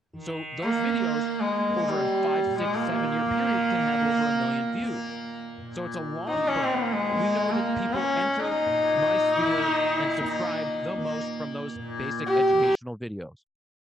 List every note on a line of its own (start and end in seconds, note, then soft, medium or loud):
0.13 3.24 D#3 soft
0.62 1.42 A#3 medium
0.90 1.69 A#3 soft
1.40 1.79 G#3 medium
1.69 4.03 A#3 medium
1.79 1.90 G#3 soft
1.88 2.57 G3 medium
2.46 5.57 A#2 soft
2.57 2.77 G#3 medium
2.75 5.41 A#3 medium
3.25 6.33 D#3 soft
4.03 4.79 A#3 soft
4.79 7.12 A#3 soft
5.58 8.65 A#2 soft
6.28 6.49 D#4 medium
6.33 9.42 D#3 soft
6.47 6.65 C#4 medium
6.63 6.78 C4 medium
6.76 6.94 A#3 medium
6.93 7.53 G#3 medium
7.12 7.88 A#3 medium
7.52 7.94 A#3 medium
7.88 10.20 A#3 soft
7.93 8.41 C#4 medium
8.40 9.40 D#4 medium
8.66 11.75 A#2 medium
9.40 12.52 D#3 medium
9.40 9.67 E4 medium
9.67 9.96 D#4 medium
9.96 10.23 E4 medium
10.20 10.97 A#3 medium
10.20 11.22 D#4 medium
10.97 12.75 A#3 soft
11.75 12.75 A#2 soft
12.27 12.75 G4 medium
12.52 12.75 D#3 medium